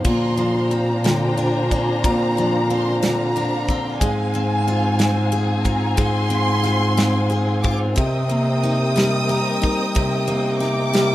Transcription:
Already playing: steel-string acoustic guitar D3 F3 B3 D4
0.04 steel-string acoustic guitar A#2, bass clarinet A#2, string section D4 C5 F5 A#5, violin section C6, kick, crash
0.37 steel-string acoustic guitar F3, ride
0.70 steel-string acoustic guitar C4, violin section A#5, ride
1.04 steel-string acoustic guitar D3, violin section G5, snare, ride
1.37 steel-string acoustic guitar D4, ride
1.71 steel-string acoustic guitar C4, violin section G#5, kick, ride
2.04 bass clarinet A#2, steel-string acoustic guitar A#2, violin section A#5, kick, ride
2.37 steel-string acoustic guitar F3, ride
2.69 steel-string acoustic guitar C4, violin section C6, ride
3.02 steel-string acoustic guitar D3, violin section A#5, snare, ride
3.36 steel-string acoustic guitar D4, ride
3.68 steel-string acoustic guitar C4, kick, ride
4.00 bass clarinet G#2, steel-string acoustic guitar G#3, string section C4 G#4 G#5, violin section G#5, kick, ride
4.34 steel-string acoustic guitar C4, ride
4.67 steel-string acoustic guitar F4, ride
4.99 steel-string acoustic guitar C4, snare, ride
5.32 steel-string acoustic guitar G#4, ride
5.59 violin section A5
5.65 steel-string acoustic guitar F4, violin section A#5, kick, ride
5.97 bass clarinet G#2, steel-string acoustic guitar G#3, violin section C6, kick, ride
6.30 steel-string acoustic guitar C4, ride
6.64 steel-string acoustic guitar F4, snare, ride
6.97 steel-string acoustic guitar C4, snare, ride
7.30 steel-string acoustic guitar G#4, ride
7.63 steel-string acoustic guitar F4, violin section D6, kick, ride
7.96 steel-string acoustic guitar C3, bass clarinet C3, string section A#4 D#5 G5, violin section D#6, kick, ride
8.29 steel-string acoustic guitar A#3, ride
8.63 steel-string acoustic guitar D#4, ride
8.96 steel-string acoustic guitar G3, snare, ride
9.29 steel-string acoustic guitar A#4, ride
9.62 steel-string acoustic guitar D#4, kick, ride
9.95 steel-string acoustic guitar C3, bass clarinet C3, kick, ride
10.28 steel-string acoustic guitar A#3, ride
10.60 steel-string acoustic guitar D#4, violin section D6, snare, ride
10.93 steel-string acoustic guitar G3, snare, ride

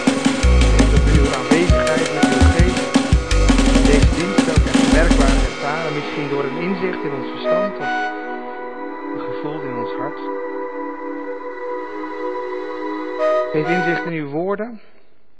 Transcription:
Already playing: analog synth pad B3 D#4 F#4 G#4, synth texture C#5 C#6
0.07 snare, ride
0.16 snare
0.25 snare, ride
0.34 snare
0.43 sub bass B1, ride
0.61 sub bass G#1, snare, ride
0.79 snare, ride
0.88 snare
0.96 sub bass G#1, kick, ride
1.06 snare
1.14 sub bass G#1, kick, ride
1.24 snare
1.33 ride
1.51 snare, ride
1.61 snare
1.69 soft synth lead D#5, kick, ride
1.87 ride
1.96 snare
2.06 ride
2.14 soft synth lead F#5
2.23 snare, ride
2.32 snare, ride
2.40 sub bass D#2, snare, ride
2.50 snare
2.59 sub bass E1, analog synth pad D4 E4 G4, kick, ride
2.67 snare
2.76 snare, ride
2.94 snare, ride
3.04 snare
3.12 kick, ride
3.30 sub bass G1, ride
3.48 sub bass E1, snare, ride
3.58 snare, ride
3.66 snare, ride
3.75 snare, ride
3.84 sub bass E1, snare, ride
3.93 snare, ride
4.02 sub bass E1, kick, ride
4.12 snare
4.20 ride
4.38 snare, ride
4.47 snare
4.56 kick, ride
4.66 snare
4.74 snare, ride
4.78 snare, ride
4.83 snare, ride
4.88 snare, ride
4.92 sub bass E1, snare, ride
5.02 snare
5.10 snare, ride
5.19 snare, ride
5.28 snare, ride
5.37 snare
5.46 analog synth pad B3 D#4 F#4 G#4, synth texture B4 B5
7.44 soft synth lead D#5
7.79 soft synth lead F#5
8.33 analog synth pad D4 E4 G4 B4
11.21 analog synth pad D#4 F#4 G#4
13.18 soft synth lead D#5
13.63 soft synth lead F#5

